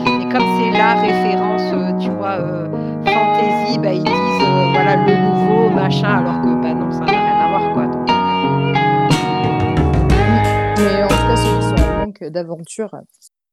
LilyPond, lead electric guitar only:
\new Staff \with { instrumentName = "Lead electric guitar" } { \time 6/8 \key gis \minor \tempo 4. = 60 b'8 ais'8 gis'8 fis'4 r8 | r4. gis'4 r8 | b'8 ais'8 gis'8 fis'4 r8 | r4. gis'4 r8 |
ais'4 gis'8 <fis' ais'>4. | gis'4. ais'4. | }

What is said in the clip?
mais comme c'est la référence, heu, tu vois, fantasy, bah, ils disent, voilà, le nouveau machin, alors que, bah, non, ça n'a rien à voir, quoi, donc mais bon. Mmh, mais en tout cas, ceux qui sont en manque d'aventure,